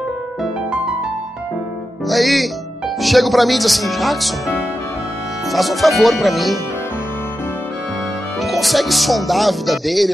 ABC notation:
X:1
M:4/4
L:1/8
Q:"Swing" 1/4=123
K:D
V:1 name="Saxophone section"
z8 | z6 [G,CEA] [A,EFc]- | [A,EFc] [A,EFd] [CFAe] [A,EFd] [CFAe]3 [EAcg] | [DGBf] [=CGBe] [CGBd] [G,B,E=c] [F,CDA]2 [F,CDA] [B,EA^c]- |
[B,EAc] [B,EAd] [DABe] [B,EAd]3 z [DABe] |]
V:2 name="Grand piano"
B e (3g =c' b a =f z2 | z2 e g g z3 | z8 | z8 |
z8 |]
V:3 name="Grand piano"
z [=F,A,E] z4 [F,A,E] z | [E,G,D] z3 [A,,G,C]4 | D,,2 [F,CDE] z A,,,2 [F,CDE] z | [A,,,A,,]2 [G,A,B,=CD] z D,,2 [F,CD] z |
G,,2 [G,A,B,E] z [D,,D,]2 [G,A,B,E] z |]